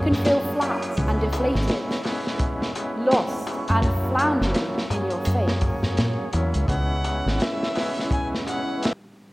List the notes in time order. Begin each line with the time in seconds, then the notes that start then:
Already playing: F#2 F#3 A#3 C#4 G#4 C#5
0.11 snare, darbuka tek, darbuka dum
0.25 snare, closed hi-hat, darbuka tek
0.48 darbuka tek
0.61 F#3 A#3 C#4 E4, closed hi-hat, darbuka tek
0.82 closed hi-hat, darbuka tek
0.95 C#2 G#3 B3, kick, closed hi-hat, darbuka tek
0.99 C#4 E4
1.19 darbuka tek
1.33 closed hi-hat, darbuka tek
1.54 G#1, snare, darbuka tek
1.68 snare, closed hi-hat, darbuka tek
1.89 snare, darbuka tek
2.03 G#3 B3 C#4 E4, snare, open hi-hat, darbuka tek
2.25 snare, darbuka tek
2.39 kick, closed hi-hat, darbuka tek
2.62 snare, darbuka tek
2.74 G#3 B3, closed hi-hat, darbuka tek
2.78 C#4 E4
2.98 darbuka tek
3.11 snare, closed hi-hat, darbuka tek
3.33 darbuka tek
3.47 closed hi-hat, darbuka tek
3.68 F#2, closed hi-hat, darbuka tek
3.80 F#3 A#3, kick, closed hi-hat, darbuka tek
3.84 C#4 E4
4.04 darbuka tek
4.19 closed hi-hat, darbuka tek
4.41 F#1, snare, darbuka tek
4.55 snare, closed hi-hat, darbuka tek
4.75 snare, darbuka tek
4.88 F#3 A#3, closed hi-hat, darbuka tek, darbuka dum
4.92 C#4 G#4
5.10 closed hi-hat, darbuka tek
5.25 F#2, closed hi-hat, darbuka tek
5.47 snare, darbuka tek
5.61 kick, closed hi-hat, darbuka tek, darbuka dum
5.83 snare, darbuka tek, darbuka dum
5.97 A#2, snare, closed hi-hat, darbuka tek
6.19 darbuka tek
6.32 E2 F#3 A#3 C#4 E4, closed hi-hat, darbuka tek
6.54 C#2, closed hi-hat, darbuka tek
6.67 C#2 G#3 B3 C#4 E4 B4 F#5, kick, closed hi-hat, darbuka tek
6.71 C#4 E4
6.90 darbuka tek
7.04 closed hi-hat, darbuka tek
7.25 G#1, snare, darbuka tek
7.40 E5, snare, closed hi-hat, darbuka tek
7.61 snare, darbuka tek
7.75 G#3 B3 C#4 E4, snare, open hi-hat, darbuka tek
7.96 snare, darbuka tek
8.11 G#5, kick, closed hi-hat, darbuka tek
8.35 snare
8.45 G#3 B3 F#5, closed hi-hat, darbuka tek
8.49 C#4 E4
8.69 darbuka tek
8.83 E5, snare, closed hi-hat, darbuka tek